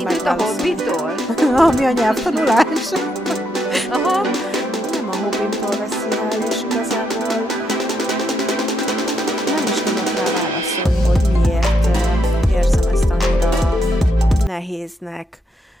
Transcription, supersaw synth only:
0.00 0.87 B3 medium
0.00 0.87 E4 medium
0.00 0.87 G4 medium
0.00 0.87 D5 medium
0.00 0.87 G5 medium
0.89 1.36 B3 medium
0.89 1.36 E4 medium
0.89 1.36 G4 medium
0.89 1.36 D5 medium
0.89 1.36 B5 loud
1.38 2.45 A3 medium
1.38 2.45 E4 medium
1.38 2.45 G4 medium
1.38 2.45 C5 medium
1.38 2.45 G5 medium
2.47 2.75 A3 medium
2.47 2.75 E4 medium
2.47 2.75 G4 medium
2.47 2.75 C5 medium
2.47 2.75 B5 loud
2.96 4.02 G3 medium
2.96 4.02 D4 medium
2.96 4.02 F#4 medium
2.96 4.02 B4 medium
2.96 4.02 F#5 medium
4.25 4.52 G3 medium
4.25 4.52 D4 medium
4.25 4.52 F#4 medium
4.25 4.52 B4 medium
4.25 4.52 G5 medium
4.54 5.31 A3 medium
4.54 5.31 E4 medium
4.54 5.31 G4 medium
4.54 5.31 C5 medium
4.54 5.31 G5 medium
5.33 6.10 A3 medium
5.33 6.10 E4 medium
5.33 6.10 G4 medium
5.33 6.10 C5 medium
5.33 6.10 G5 medium
6.12 6.89 A3 medium
6.12 6.89 E4 medium
6.12 6.89 G4 medium
6.12 6.89 B4 medium
6.12 6.89 G5 medium
6.91 7.68 A3 medium
6.91 7.68 E4 medium
6.91 7.68 G4 medium
6.91 7.68 B4 medium
6.91 7.68 G5 medium
7.70 8.08 A3 medium
7.70 8.08 E4 medium
7.70 8.08 G4 medium
7.70 8.08 C5 medium
7.70 8.08 G5 medium
8.09 8.47 A3 medium
8.09 8.47 E4 medium
8.09 8.47 G4 medium
8.09 8.47 C5 medium
8.09 8.47 G5 medium
8.48 8.87 A3 medium
8.48 8.87 E4 medium
8.48 8.87 G4 medium
8.48 8.87 C5 medium
8.48 8.87 G5 medium
8.88 9.26 A3 medium
8.88 9.26 E4 medium
8.88 9.26 G4 medium
8.88 9.26 C5 medium
8.88 9.26 G5 medium
9.27 9.46 A3 medium
9.27 9.46 E4 medium
9.27 9.46 G4 medium
9.27 9.46 B4 medium
9.27 9.46 G5 medium
9.47 9.65 A3 medium
9.47 9.65 E4 medium
9.47 9.65 G4 medium
9.47 9.65 B4 medium
9.47 9.65 G5 medium
9.67 9.85 A3 medium
9.67 9.85 E4 medium
9.67 9.85 G4 medium
9.67 9.85 B4 medium
9.67 9.85 G5 medium
9.87 10.05 A3 medium
9.87 10.05 E4 medium
9.87 10.05 G4 medium
9.87 10.05 B4 medium
9.87 10.05 G5 medium
10.06 10.25 A3 medium
10.06 10.25 E4 medium
10.06 10.25 G4 medium
10.06 10.25 B4 medium
10.06 10.25 G5 medium
10.26 10.44 A3 medium
10.26 10.44 E4 medium
10.26 10.44 G4 medium
10.26 10.44 B4 medium
10.26 10.44 G5 medium
10.85 11.92 A3 medium
10.85 11.92 E4 medium
10.85 11.92 G4 medium
10.85 11.92 C5 medium
10.85 11.92 G5 medium
11.94 12.41 A3 medium
11.94 12.41 E4 medium
11.94 12.41 G4 medium
11.94 12.41 C5 medium
11.94 12.41 B5 loud
12.43 13.50 B3 medium
12.43 13.50 E4 medium
12.43 13.50 G4 medium
12.43 13.50 D5 medium
12.43 13.50 G5 medium
13.52 13.99 B3 medium
13.52 13.99 E4 medium
13.52 13.99 G4 medium
13.52 13.99 D5 medium
13.52 13.99 B5 loud
14.01 14.47 A3 medium
14.01 14.47 E4 medium
14.01 14.47 G4 medium
14.01 14.47 G5 medium

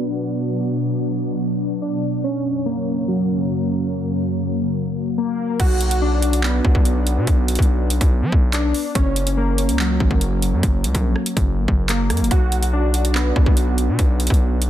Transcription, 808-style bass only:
5.60 6.61 B1 loud
6.65 6.74 B1 loud
6.75 7.18 B1 loud
7.17 7.27 B2 loud
7.27 7.58 B1 loud
7.59 7.99 B1 loud
8.01 8.23 B1 loud
8.22 8.32 F#3 loud
8.32 8.73 B1 loud
8.95 9.70 F#1 loud
9.69 9.99 C#2 loud
10.00 10.10 F#1 loud
10.11 10.54 F#1 loud
10.53 10.63 F#2 loud
10.63 10.86 F#1 loud
10.84 10.94 C#2 loud
10.95 11.15 A#1 loud
11.37 11.59 F#1 loud
11.58 11.68 G1 loud
11.68 12.12 F#1 loud
12.10 12.22 F#2 loud
12.21 12.30 F#1 loud
12.31 13.32 B1 loud
13.36 13.46 B1 loud
13.46 13.90 B1 loud
13.88 13.98 B2 medium
13.99 14.29 B1 loud
14.30 14.69 B1 loud

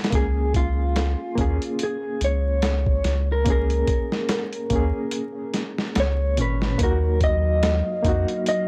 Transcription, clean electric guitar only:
0.15 0.56 G#4 medium
0.56 1.84 F4 medium
1.83 2.21 G#4 medium
2.24 3.32 C#5 medium
3.32 3.49 A#4 medium
3.52 6.00 A#4 medium
6.00 6.41 C#5 medium
6.42 6.83 B4 medium
6.83 7.20 A#4 medium
7.24 8.47 D#5 loud
8.48 8.68 D#5 medium

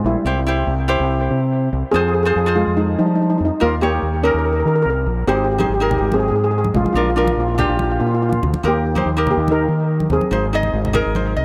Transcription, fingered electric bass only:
0.04 0.14 A#1 medium
0.25 0.63 C2 loud
0.67 0.96 C2 loud
1.00 1.27 C2 medium
1.31 1.68 C3 medium
1.73 1.82 C2 loud
1.94 2.31 F2 loud
2.36 2.64 F2 medium
2.67 2.95 F2 medium
2.99 3.36 F3 medium
3.40 3.50 F2 medium
3.62 3.99 D#2 loud
4.02 4.31 D#2 medium
4.34 4.62 D#2 medium
4.65 4.84 D#3 medium
4.85 5.05 C2 medium
5.06 5.26 A#1 medium
5.27 5.65 G#1 loud
5.69 5.98 G#1 medium
6.00 6.29 G#1 medium
6.31 6.70 G#2 medium
6.74 6.84 A1 medium
6.94 7.33 A#1 loud
7.37 7.66 A#1 medium
7.69 7.97 A#1 medium
8.01 8.38 A#2 medium
8.43 8.52 D2 medium
8.64 9.01 D#2 loud
9.06 9.34 D#2 medium
9.37 9.65 D#2 medium
9.68 10.06 D#3 medium
10.10 10.20 D#2 medium
10.31 10.69 G#1 loud
10.73 11.02 G#1 medium
11.06 11.34 G#1 medium
11.37 11.45 C2 medium

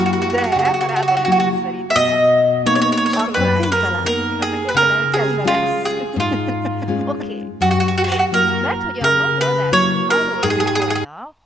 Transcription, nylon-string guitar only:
0.00 0.44 F#3 soft
0.00 0.45 A#3 soft
0.00 0.45 E4 soft
0.56 1.24 C#3 medium
1.27 1.82 F#3 soft
1.27 1.83 A#3 soft
1.27 1.83 E4 soft
1.96 2.63 B2 medium
2.66 3.21 A#3 soft
2.66 3.21 B3 soft
2.66 3.21 D#4 soft
3.37 4.04 F#2 medium
4.04 4.61 A#3 soft
4.04 4.61 B3 soft
4.04 4.61 D#4 soft
4.75 5.43 C#3 medium
5.44 6.02 G#3 soft
5.44 6.02 C#4 soft
5.44 6.02 F4 soft
6.16 6.86 G#2 medium
6.88 7.46 G#3 soft
6.88 7.46 C#4 soft
6.88 7.46 F4 soft
7.61 8.29 F#2 soft
8.32 8.88 F#3 soft
8.32 8.89 A#3 soft
8.32 8.89 E4 soft
9.01 9.70 C#3 soft
9.71 10.28 F#3 soft
9.71 10.28 A#3 soft
9.71 10.28 E4 soft
10.43 11.05 G#2 medium

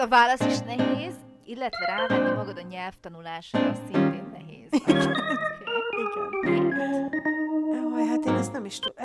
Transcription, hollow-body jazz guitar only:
0.40 0.52 A#2 medium
0.40 0.53 G#3 medium
0.40 0.53 C4 medium
0.40 0.53 D4 medium
0.79 0.91 A#2 medium
0.79 0.91 G#3 medium
0.79 0.92 C4 medium
0.79 0.91 D4 medium
2.10 2.33 A#2 medium
2.10 2.33 G#3 medium
2.10 2.34 C4 medium
2.10 2.34 D4 medium
3.54 3.67 A#2 medium
3.54 3.67 G#3 medium
3.54 3.67 C4 medium
3.54 3.68 D4 medium
3.94 4.06 D#3 medium
3.94 4.07 G3 medium
3.94 4.07 C#4 medium
3.94 4.07 F4 medium
4.87 5.10 D#3 medium
4.87 5.10 G3 medium
4.87 5.10 C#4 medium
4.87 5.10 F4 medium
6.45 6.68 D#3 soft
6.45 6.68 G3 soft
6.45 6.69 C#4 soft
6.45 6.68 F4 medium
8.27 8.40 G#2 medium
8.27 8.40 F#3 medium
8.27 8.40 A#3 medium
8.27 8.40 C4 medium

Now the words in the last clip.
a válasz is nehéz, illetve rávenni magad a nyelvtanulásra szintén nehéz. Aha, oké. Okay. Igen. Miért? Jaj, hát én ezt nem is tudom,